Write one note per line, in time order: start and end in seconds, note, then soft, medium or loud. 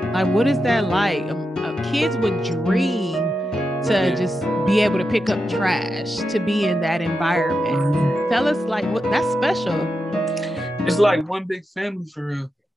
0.00 0.88 A#2 medium
0.00 0.20 C#4 medium
0.00 0.21 F#4 medium
0.00 0.21 G#4 medium
0.00 1.74 C#5 medium
0.00 1.40 D#5 medium
0.24 0.64 C#4 medium
0.24 0.65 F#4 medium
0.24 0.65 G#4 medium
0.67 0.86 C#4 medium
0.67 0.87 F#4 medium
0.67 0.87 G#4 medium
0.90 1.76 D#3 medium
0.90 1.52 C#4 medium
0.90 1.53 F#4 soft
0.90 1.53 G#4 medium
1.56 2.18 C#4 medium
1.56 2.18 F#4 medium
1.56 2.19 G#4 medium
1.77 2.63 A#2 medium
2.02 3.86 A#4 loud
2.22 2.50 C#4 medium
2.22 2.50 F#4 medium
2.22 2.50 G#4 medium
2.65 3.51 F#3 medium
2.65 3.25 A#3 soft
2.65 3.25 F4 soft
2.65 3.25 G#4 soft
2.65 3.57 C#5 medium
3.13 4.92 D#5 medium
3.52 4.39 C#3 medium
3.52 3.94 A#3 medium
3.52 3.94 F4 soft
3.52 3.94 G#4 medium
3.58 4.66 C#5 medium
3.86 4.51 A#4 medium
3.97 4.38 A#3 soft
3.97 4.38 F4 soft
3.97 4.38 G#4 soft
4.41 5.27 B2 soft
4.41 4.69 A3 soft
4.41 4.70 D4 soft
4.41 4.70 E4 medium
4.45 5.58 B4 medium
4.66 6.19 C#5 medium
4.84 5.14 A3 medium
4.84 5.14 D4 medium
4.84 5.15 E4 soft
5.28 6.14 A#2 medium
5.28 5.47 G#3 medium
5.28 5.47 D4 medium
5.28 5.48 G4 medium
5.50 6.13 G#3 soft
5.50 6.13 D4 medium
5.50 6.13 G4 medium
5.50 7.41 A#4 medium
6.17 7.03 A3 medium
6.17 6.76 C#4 soft
6.17 6.76 D#4 soft
6.17 6.76 G#4 soft
6.17 7.06 C#5 medium
6.63 8.41 D#5 medium
7.05 7.91 E3 medium
7.05 7.33 C#4 medium
7.05 7.34 D#4 soft
7.05 7.34 G#4 medium
7.05 8.15 C#5 medium
7.35 7.94 B4 medium
7.50 7.78 C#4 soft
7.50 7.78 D#4 soft
7.50 7.78 G#4 soft
7.93 8.79 F#3 medium
7.93 8.21 A3 soft
7.93 8.21 E4 soft
7.93 8.22 G#4 medium
7.93 9.03 B4 medium
8.15 9.70 C#5 medium
8.37 8.67 A3 soft
8.37 8.67 E4 soft
8.37 8.67 G#4 soft
8.82 9.67 B2 medium
8.82 8.94 A3 soft
8.82 8.94 C4 medium
8.82 8.95 D#4 soft
9.04 9.66 A3 soft
9.04 9.66 C4 soft
9.04 9.66 D#4 medium
9.04 10.94 B4 medium
9.69 10.55 E3 medium
9.69 10.09 G#3 soft
9.69 10.10 C#4 soft
9.69 10.10 D#4 soft
9.69 10.57 C#5 medium
10.12 10.56 G#3 soft
10.12 10.56 C#4 soft
10.12 10.57 D#4 medium
10.12 11.21 D#5 medium
10.57 11.21 B2 medium
10.57 11.21 C#5 medium
10.78 11.21 G#3 medium
10.78 11.21 C#4 soft
10.78 11.21 D#4 medium
10.88 11.21 A#4 medium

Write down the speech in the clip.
Like, what is that like? Um, uh, kids would dream to Yeah. just be able to pick up trash, to be in that environment. Mhm. Tell us, like, what that's special. It's like one big family for real.